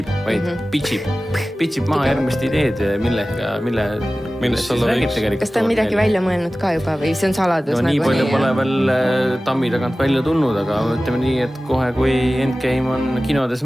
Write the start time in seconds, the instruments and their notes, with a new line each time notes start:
0.06 double bass section G1, cello section G2, viola section B3, clarinet B4, violin section D5 G5
0.30 double bass section G1, cello section G2, viola section B3, violin section B4 D5
0.54 double bass section G1, cello section G2, violin section G4 B4
0.59 viola section B3
0.80 double bass section G1, cello section G2, viola section B3, clarinet A4, violin section B4 D5
1.04 double bass section G1, cello section G2, viola section B3, clarinet A4, violin section D5 G5
1.29 double bass section G1, cello section G2, viola section B3, violin section B4 D5
1.55 clarinet G4
1.78 double bass section G1, cello section G2, viola section B3, violin section B4 D5
2.04 double bass section E1, cello section E2, viola section B3, clarinet C5, violin section E5 G#5
2.28 double bass section E1, cello section E2, viola section B3, violin section B4 E5
2.53 double bass section E1, cello section E2, viola section B3, violin section G#4 B4
2.78 double bass section E1, cello section E2, viola section B3, violin section B4 E5, clarinet B4
3.01 double bass section E1, cello section E2, viola section B3, clarinet B4, violin section E5 G#5
3.27 double bass section E1, cello section E2, viola section B3, violin section B4 E5
3.53 clarinet G#4
3.75 double bass section E1, cello section E2, viola section B3, violin section B4 E5
4.00 cello section C2, double bass section C2, viola section C4, clarinet G4, violin section D#5 G5
4.24 cello section C2, double bass section C2, viola section C4, violin section C5 D#5
4.49 cello section C2, double bass section C2, viola section C4, clarinet F4, violin section G4 C5
4.69 clarinet D#4
4.74 double bass section C2, cello section C2, viola section C4, violin section C5 D#5
4.85 clarinet F4
4.99 cello section C2, double bass section C2, viola section C4, clarinet G4, violin section D#5 G5
5.23 cello section C2, double bass section C2, viola section C4, violin section C5 D#5
5.74 cello section C2, double bass section C2, viola section C4, clarinet A4, violin section C5 D#5
5.99 double bass section G1, cello section G2, viola section B3, clarinet G4, violin section D5 G5
6.25 double bass section G1, cello section G2, viola section B3, violin section B4 D5
6.50 double bass section G1, cello section G2, viola section B3, violin section G4 B4
6.75 double bass section G1, cello section G2, viola section B3, violin section B4 D5
6.99 double bass section G1, cello section G2, viola section B3, violin section D5 G5
7.26 double bass section G1, cello section G2, viola section B3, violin section B4 D5
7.76 double bass section G1, cello section G2, viola section B3, violin section B4 D5
8.01 double bass section G2, cello section A3, viola section D4, violin section B4 G5, triangle
8.27 double bass section G2, viola section D4, violin section G4
8.51 double bass section G2, viola section D4, violin section D4
8.76 double bass section G2, cello section G3, viola section D4, violin section G4
9.01 double bass section G2, cello section G3, viola section D4, violin section B4
9.26 double bass section G2, viola section D4, violin section G4
9.50 cello section F3
9.75 double bass section G2, viola section D4, violin section G4
9.98 double bass section E2, cello section E3, viola section E4, violin section B4 G#5
10.23 double bass section E2, viola section E4, violin section G#4
10.48 double bass section E2, cello section D3, viola section E4, violin section E4
10.72 double bass section E2, viola section E4
10.76 violin section G#4
10.96 double bass section E2, viola section E4, violin section B4
11.20 double bass section E2, viola section E4
11.25 violin section G#4
11.69 double bass section E2, viola section E4, violin section G#4
11.93 double bass section C2, cello section B3, viola section D#4, violin section C5 G5
12.18 double bass section C2, viola section D#4, violin section G4
12.43 double bass section C2, viola section D#4, violin section D#4
12.67 double bass section C2, cello section A3, viola section D#4, violin section G4
12.91 double bass section C2, cello section A3, viola section D#4, violin section C5
13.17 double bass section C2, viola section D#4, violin section G4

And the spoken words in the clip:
ib, vaid mm -hmm. pitch ib pitsib maha järgmist ideed, millega, mille, millest siis räägib tegelikult. kas ta on midagi välja mõelnud ka juba või see on saladus? no nagu nii palju pole veel äh, tammi tagant välja tulnud, aga mm. ütleme nii, et kohe, kui Endgame on kinodes